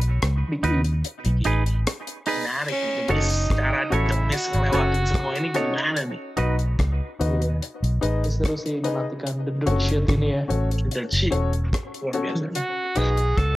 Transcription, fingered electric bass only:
Already playing: B1
0.23 C#2
0.64 D#2
1.26 B1
1.46 A1
3.10 F#1
3.51 G#1
3.92 A1
4.54 G#1
4.74 F#1
6.39 B1
6.80 C#2
7.21 D#2
7.83 B1
8.03 A1
9.67 F#1
10.09 G#1
10.50 A1
11.13 F#1
11.33 E1
12.97 B1
13.38 C#2

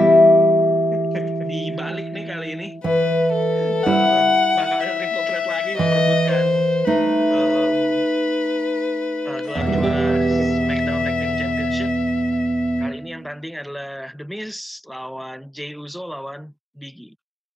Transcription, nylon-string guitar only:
Already playing: E3 G3 E4 G4 E5
2.84 E3
3.86 G3 E4
5.79 E3
6.87 A3 D#4
9.55 E2
9.61 B2
9.67 G3
9.72 B3
9.78 E4
9.83 G4

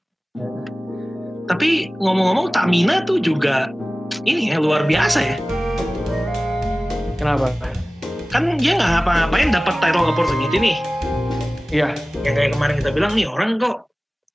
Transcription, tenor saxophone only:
4.64 G3
4.93 G#3
5.49 A#3
6.07 G3
6.23 G#3
9.43 C4
9.70 C#4
9.99 D#4
10.55 C4

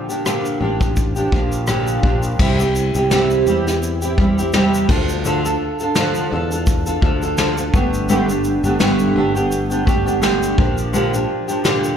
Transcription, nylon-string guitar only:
0.09 F3 A#3 D4 G4
0.25 A#2 D3 F3 A#3 D4 G4
0.60 F3 A#3 D4 G4
0.80 F3 A#3 D4 G4
1.16 F3 A#3 D4 G4
1.32 F3 A#3 D4 G4
1.67 A#2 D3 F3 A#3 D4 G4
2.04 F3 A#3 D4 G4
2.40 C3 G3 C4 E4 G4
2.59 C4 E4 G4
2.96 C4 E4 G4
3.12 C3 G3 C4 E4 G4
3.47 G3 C4 E4 G4
3.67 C4 E4 G4
4.02 C4 E4 G4
4.18 G3 C4 E4 G4
4.39 C4 E4 G4
4.54 C3 G3 C4 E4 G4
4.89 F3 D4 F4 A4
5.25 D3 F3 D4 F4 A4
5.45 D4 F4 A4
5.80 D4 F4 A4
5.97 D3 F3 D4 F4 A4
6.31 F3 D4 F4 A4
6.51 D4 F4 A4
6.86 D4 F4 A4
7.01 F3 D4 F4 A4
7.22 D4 F4 A4
7.37 D3 F3 D4 F4 A4
7.57 D4 F4 A4
7.74 A3 B3 D4 G4
8.09 G2 D3 A3 B3 D4 G4
8.28 A3 B3 D4 G4
8.64 A3 B3 D4 G4
8.80 G2 D3 A3 B3 D4 G4
9.16 A3 B3 D4 G4
9.34 A3 B3 D4 G4
9.70 A3 B3 D4 G4
9.85 A3 B3 D4 G4
10.06 A3 B3 D4 G4
10.22 G2 D3 A3 B3 D4 G4
10.58 F3 A#3 D4 G4
10.93 A#2 D3 F3 A#3 D4 G4
11.13 F3 A#3 D4 G4
11.48 F3 A#3 D4 G4
11.64 A#2 D3 F3 A#3 D4 G4

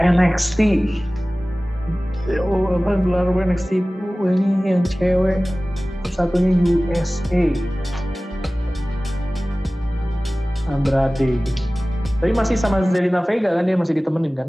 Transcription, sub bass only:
0.05 A1
4.85 G1
5.91 D1
6.65 G1
8.31 D1
8.45 A#1
8.75 G1
9.65 A1
10.71 E1
11.32 A1

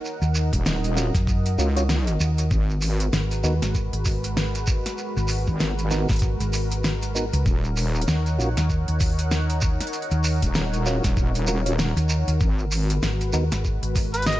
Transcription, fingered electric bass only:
0.22 D#2
1.15 F#2
2.20 D#2
3.13 G#1
3.44 D#2
3.62 G#1
3.93 G#1
5.17 G#1
6.09 G#1
6.40 G#1
7.33 C#2
8.08 D#2
8.39 A#1
8.57 D#2
8.88 D#2
10.11 D#2
11.97 D#2
12.28 D#2
13.02 G#1
13.33 D#2
13.52 G#1
13.82 G#1

